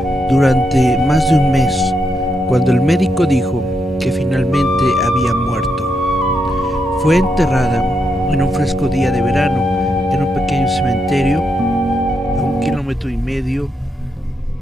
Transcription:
Already playing: F#2
0.04 F#5
3.53 F#2
4.53 D6
5.24 C#6
5.32 D6
5.37 C#6
5.46 D6
5.54 C#6
5.61 D6
5.70 C#6
5.77 D6
5.87 C#6
6.22 B5
6.35 A#5
6.51 C#6
6.63 B5
6.72 B5 C#6
6.85 A#5
6.99 B5
7.09 A#5
7.24 F#5
8.96 G5
10.36 F#5
11.07 G5
11.59 A#3
12.09 F#5
12.16 G5
12.24 F#5
12.33 G5
12.42 F#5
12.48 G5
12.56 F#5
12.64 G5
12.72 F#5

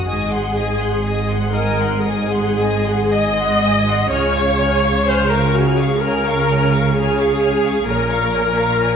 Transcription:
0.07 G#1 G#2 G#4 D#5 G#5 D#6
0.31 F#5 C6
0.56 D#5 G#5 D#6
0.80 F#5 C6
1.06 D#5 G#5 D#6
1.30 F#5 C6
1.54 A#4 D#5 G#5 D#6
1.79 F#5 C6
2.04 G#4 D#5 G#5 D#6
2.31 F#5 C6
2.58 D#5 G#5 D#6
2.85 F#5 C6
3.13 D#5 G#5 D#6
3.38 F#5 C6
3.63 D#5 G#5 D#6
3.88 F#5 C6
4.10 C#2 C#3 C#5 G#5 F6
4.36 F5 C#6
4.60 C#5 G#5 F6
4.84 F5 C#6
5.07 C5 C#5 G#5 F6
5.31 A#4 F5 C#6
5.55 F#4 C#5 G#5 F6
5.77 G#4 F5 C#6
6.01 A#4 C#5 G#5 F6
6.27 F5 C#6
6.49 C#5 G#5 F6
6.74 F5 C#6
6.95 G#4 C#5 G#5 F6
7.19 F5 C#6
7.41 C#5 G#5 F6
7.65 F5 C#6
7.87 A#1 A#2 A#4 C#5 G#5 A#5
8.10 F5 A#5 C#6
8.33 C#5 G#5 A#5
8.56 F5 A#5 C#6
8.78 C#5 G#5 A#5

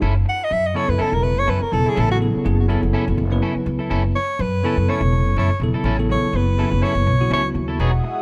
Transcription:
0.02 F#1 C#4 E4 A4
0.15 muted clean electric guitar stroke
0.25 F#5, muted clean electric guitar stroke
0.44 D#5
0.50 F#2 E5, muted clean electric guitar stroke
0.66 D#5
0.74 C#3 F#3 B3 C#4 E4 A4 C#5
0.88 F#2 B4
0.98 C#4 E4 A4, muted upright bass stroke
1.12 E1 A#4, muted clean electric guitar stroke
1.23 B4, muted clean electric guitar stroke
1.36 F#1 C#5
1.47 F#2 C#4 E4 A4 B4
1.60 A#4, muted clean electric guitar stroke, muted upright bass stroke
1.72 E1 C#3 F#3 B3 E4 A4, muted clean electric guitar stroke
1.85 E4 A4
1.89 G#4
1.95 A1 C#4 E4 A4
2.00 A4
2.09 C#3 F#3 B3 E4 F#4 A4, muted clean electric guitar stroke
2.20 C#3 F#3 B3 E4 A4, muted clean electric guitar stroke
2.35 muted upright bass stroke
2.44 F#1 C#3 F#3 B3 E4 G#4, muted clean electric guitar stroke
2.68 C#3 F#3 B3 C#4 E4 A4
2.82 F#1, muted clean electric guitar stroke
2.93 C#4 E4 A4
3.06 F#1, muted clean electric guitar stroke
3.17 F#1, muted clean electric guitar stroke
3.30 C#3 F#3 B3 E4 B4
3.42 C#4 E4 A4
3.55 muted clean electric guitar stroke, muted upright bass stroke
3.66 C#2, muted clean electric guitar stroke
3.79 E4 A4
3.90 F#1 C#4 E4 A4
4.04 muted clean electric guitar stroke
4.16 C#5, muted clean electric guitar stroke
4.39 F#2 B4, muted clean electric guitar stroke
4.63 C#3 F#3 B3 C#4 E4 A4
4.77 F#2, muted clean electric guitar stroke
4.88 C#4 E4 A4 C#5, muted upright bass stroke
5.01 E1, muted clean electric guitar stroke
5.13 muted clean electric guitar stroke
5.26 F#1
5.36 F#2 C#4 E4 A4 C#5
5.48 muted upright bass stroke, muted clean electric guitar stroke
5.60 E1 C#3 F#3 B3 E4 A4, muted clean electric guitar stroke
5.74 E4 A4
5.84 A1 C#4 E4 A4
5.97 C#3 F#3 B3 E4 A4, muted clean electric guitar stroke
6.09 C#3 F#3 B3 E4 A4 C#5, muted clean electric guitar stroke
6.23 muted upright bass stroke
6.33 F#1 C#3 F#3 B3 E4 B4, muted clean electric guitar stroke
6.58 C#3 F#3 B3 C#4 E4 A4 B4
6.70 F#1, muted clean electric guitar stroke
6.81 C#4 E4 A4 C#5
6.95 F#1
7.07 B1, muted clean electric guitar stroke
7.20 C#3 F#3 B3 E4 F#4
7.30 C#2 C#4 E4 A4 C#5
7.43 muted clean electric guitar stroke
7.54 D#2, muted clean electric guitar stroke
7.68 E4 A4
7.79 E1 F#3 B3 D#4 G#4 E5 F#5 D#6
7.92 muted clean electric guitar stroke
8.04 muted clean electric guitar stroke

